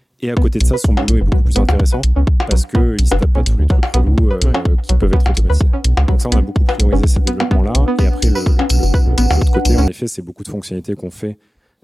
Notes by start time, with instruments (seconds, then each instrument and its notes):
0.37 synth pluck B3, ambient pad D4, kick
0.60 analog synth bass B1, closed hi-hat
0.67 ambient pad B4
0.73 synth pluck B4
0.84 kick
0.93 synth pluck C#4, ambient pad F#5, percussion blips
1.08 analog synth bass B1, closed hi-hat
1.21 analog synth bass F#1, synth stab D4 F#4 B4
1.32 synth pluck F#3, kick
1.45 analog synth bass B1
1.56 analog synth bass A1, synth pluck B3, closed hi-hat
1.69 analog synth bass D2, synth stab D4 F#4 B4, percussion blips
1.80 kick
1.92 synth pluck B4
2.03 analog synth bass B1, closed hi-hat
2.16 analog synth bass C#2, synth pluck C#4
2.27 kick
2.40 percussion blips
2.51 analog synth bass B1, synth pluck F#3, closed hi-hat
2.75 synth pluck B3, kick
2.99 analog synth bass B1, closed hi-hat
3.11 analog synth bass F#1, synth stab D4 F#4 B4, synth pluck B4, percussion blips
3.22 kick
3.35 analog synth bass B1, synth pluck C#4
3.46 analog synth bass A1, closed hi-hat
3.59 analog synth bass D2
3.70 synth pluck F#3, kick
3.83 percussion blips
3.94 analog synth bass B1, synth pluck B3, closed hi-hat
4.07 analog synth bass C#2
4.18 kick
4.31 synth pluck B4
4.42 analog synth bass B1, closed hi-hat
4.54 synth pluck C#4, percussion blips
4.65 kick
4.89 analog synth bass B1, synth pluck F#3, closed hi-hat
5.02 analog synth bass F#1, synth stab D4 F#4 B4
5.13 synth pluck B3, kick
5.26 analog synth bass B1, percussion blips
5.37 analog synth bass A1, closed hi-hat
5.50 analog synth bass D2, synth pluck B4
5.61 kick
5.73 synth pluck C#4
5.84 analog synth bass B1, closed hi-hat
5.97 analog synth bass C#2, percussion blips
6.08 synth pluck F#3, kick
6.32 analog synth bass B1, synth pluck B3, closed hi-hat
6.56 kick
6.69 synth pluck B4, percussion blips
6.80 analog synth bass B1, closed hi-hat
6.92 analog synth bass F#1, synth pluck C#4, synth stab D4 F#4 B4
7.03 kick
7.16 kick
7.27 synth pluck B3, closed hi-hat
7.40 synth pluck B3, percussion blips
7.51 synth pluck B3, kick
7.75 analog synth bass B1, closed hi-hat
7.88 synth pluck B3
7.98 synth pluck B3, kick, tambourine
8.22 analog synth bass B1, closed hi-hat, tambourine
8.35 synth pluck B4, tambourine
8.46 kick, tambourine
8.59 synth pluck C#4, percussion blips
8.69 analog synth bass B1, closed hi-hat, tambourine
8.83 analog synth bass F#1, synth stab D4 F#4 B4, tambourine
8.94 synth pluck B4, kick, tambourine
9.07 analog synth bass B1
9.18 analog synth bass A1, synth pluck B3, closed hi-hat, tambourine
9.31 analog synth bass D2, synth stab D4 F#4 B4, tambourine, percussion blips
9.41 kick, tambourine
9.54 synth pluck B4
9.65 analog synth bass B1, closed hi-hat, tambourine
9.78 analog synth bass C#2, synth pluck C#4, tambourine